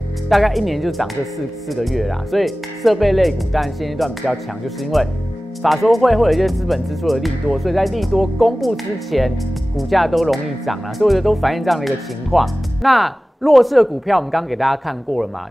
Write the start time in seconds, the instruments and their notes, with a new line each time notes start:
Already playing: fingered electric bass F1, ambient pad F3 A#3 D#4 G#4 C5
0.17 cabasa
0.33 kick, cabasa
0.56 cabasa
0.94 cabasa
1.10 finger snap, cabasa
1.71 cabasa
1.87 fingered electric bass F1, cabasa
2.48 cabasa
2.64 finger snap, cabasa
2.86 cabasa
3.02 fingered electric bass F1
3.24 cabasa
3.40 kick, cabasa
3.63 cabasa
4.01 cabasa
4.17 finger snap, cabasa
4.78 cabasa
4.94 fingered electric bass F1, cabasa
5.56 cabasa
5.72 finger snap, cabasa
5.94 cabasa
6.10 fingered electric bass F1
6.33 cabasa
6.48 fingered electric bass F2, kick, cabasa
6.71 cabasa
7.09 cabasa
7.25 fingered electric bass F1, finger snap, cabasa
7.86 cabasa
8.02 fingered electric bass F1, cabasa
8.63 cabasa
8.79 finger snap, cabasa
9.02 cabasa
9.18 fingered electric bass F1
9.40 cabasa
9.56 kick, cabasa
9.79 cabasa
10.17 cabasa
10.33 finger snap, cabasa
10.94 cabasa
11.10 fingered electric bass F1, cabasa
11.71 cabasa
11.87 finger snap, cabasa
12.09 cabasa
12.26 fingered electric bass F1
12.48 cabasa
12.64 kick, cabasa